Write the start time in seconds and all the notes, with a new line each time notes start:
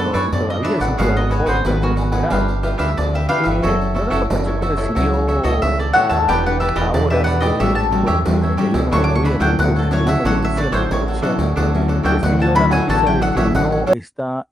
Already playing: B3 D4
0.00 D4 A4 B4 C#5 D5
0.13 F#2 D4 A4 B4 C#5 D5, pandeiro
0.32 F#2 F#3 D4 A4 C#5 D5, pandeiro
0.49 A4 B4 D5 D#5, pandeiro
0.63 D4 A4 B4 C#5 D5 E5, pandeiro
0.79 A1 A4 B4 D5 F#5, pandeiro
0.97 G#1 G#3 B3 F#4 G#4 A#4 B4 F5 F#5, pandeiro
1.16 B3 F#4 A#4 D#5, pandeiro
1.30 F#4 G#4 B4 C#5 F#5, pandeiro
1.46 G#1 F#4 G#4 B4 C5 F#5, pandeiro
1.65 G#1 D#3 B3 F#4 A#4 B4, pandeiro
1.81 B3 F#4 G#4 A#4 B4 F#5, pandeiro
1.96 F#4 G#4 B4 F#5, pandeiro
2.12 G#4 B4 F#5, pandeiro
2.30 G1 G3 D4 F4 G4 B4 E5 F5, pandeiro
2.48 pandeiro
2.63 D4 F4 G4 B4 E5 F5, pandeiro
2.78 D2 D4 G4 B4 E5 F5, pandeiro
2.97 D2 D3 D5, pandeiro
3.13 G4 B4 E5 F5, pandeiro
3.28 D4 F4 G4 B4 E5 F5, pandeiro
3.44 G1 G4 B4 E5 F5, pandeiro
3.62 F#1 F#3 E4 F#4 A4 C#5 E5, pandeiro
3.81 pandeiro
3.94 F#4 A4 C#5 E5, pandeiro
4.10 F#1 E4 F#4 A4 C#5 E5, pandeiro
4.30 F#1 C#3, pandeiro
4.46 E4 A4 C#5 E5, pandeiro
4.61 F#4 A4 C#5 E5, pandeiro
4.77 E4 A4 C#5 E5, pandeiro
4.95 C#2 F#3 E4 F#4 A4 C#5 E5, pandeiro
5.13 pandeiro
5.27 F#4 A4 C#5 E5, pandeiro
5.43 C#2 E4 F#4 A4 C#5 D#5 E5, pandeiro
5.62 C#2 C#3 E5, pandeiro
5.78 A4 C#5 D5 E5, pandeiro
5.93 E4 F#4 A4 C#5 E5 F#5, pandeiro
6.09 D#2 A4 C#5 E5 A5, pandeiro
6.28 E1 E3 D4 E4 G4 B4 D5 G5, pandeiro
6.46 D4 G4 B4 F#5, pandeiro
6.60 D4 E4 G4 B4 D5 E5, pandeiro
6.75 E1 E4 G4 B4 D5 D#5, pandeiro
6.94 E2 B2 D5, pandeiro
7.10 D4 G4 B4 D5 E5, pandeiro
7.24 E4 G4 B4 D5 F#5, pandeiro
7.40 G4 B4 D5 D#5, pandeiro
7.59 A1 A2 G3 C#4 F#4 G4 A4 C#5 E5, pandeiro
7.75 A5, pandeiro
7.91 G3 C#4 F#4 G4 A4 C#5 E5, pandeiro
8.06 E2 G4 A4 C#5 E5, pandeiro
8.25 E2 E3 G3 C#4 F#4, pandeiro
8.43 A4 C#5 E5, pandeiro
8.57 G3 C#4 F#4 G4 A4 C#5 E5, pandeiro
8.73 C#2 A4 C#5 E5, pandeiro
8.91 D2 D3 F#3 C#4 D4 E4 A4 C#5 F#5 C#6, pandeiro
9.04 D6
9.10 pandeiro
9.15 C#6
9.24 D4 A4 C#5 F#5 B5, pandeiro
9.40 D2 F#3 C#4 D4 E4 A4 C#5 F#5 G5, pandeiro
9.59 D2 A2 F#5, pandeiro
9.75 A4 C#5 F#5, pandeiro
9.91 F#3 C#4 D4 E4 A4 C#5 F#5, pandeiro
10.06 A4 C#5 E5 F#5, pandeiro
10.25 A1 D3 F#3 C#4 D4 E4 A4 C#5 F#5, pandeiro
10.42 E5, pandeiro
10.56 D4 A4 C#5 D5 F#5, pandeiro
10.72 A1 F#3 C#4 D4 E4 A4 C5 C#5 F#5, pandeiro
10.91 A1 A2 C#5, pandeiro
11.07 A4 C#5 F#5, pandeiro
11.22 F#3 C#4 D4 E4 A4 C#5 F#5, pandeiro
11.38 D2 A4 C#5 F#5, pandeiro
11.56 D2 D3 D4 A4 C#5 F#5, pandeiro
11.74 F#3 C#4 E4, pandeiro
11.88 D4 A4 C#5 F#5, pandeiro
12.03 D2 F#3 C#4 D4 E4 A4 C#5 F#5 G5, pandeiro
12.23 D2 A2 F#5, pandeiro
12.39 A4 C#5 F#5 A5, pandeiro
12.55 F#3 C#4 D4 E4 A4 C#5 F#5 B5, pandeiro
12.71 A4 C#5 F#5 G#5, pandeiro
12.89 A1 D3 D4 A4 C#5 F#5 A5, pandeiro
13.06 F#3 C#4 E4 G5, pandeiro
13.20 D4 A4 C#5 F#5, pandeiro
13.36 A1 F#3 C#4 D4 E4 A4 C#5 E5 F#5, pandeiro
13.55 A1 A2 F#5, pandeiro
13.71 A4 C#5 F#5, pandeiro
13.86 F#3 C#4 D4 E4 A4 C#5 F#5, pandeiro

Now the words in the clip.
todavía es un jugador joven, todavía recuperable. Eh, Fernando Pacheco recibió a, horas de, bueno, del 31 de noviembre, del 31 de diciembre, corrección, recibió la noticia de que no está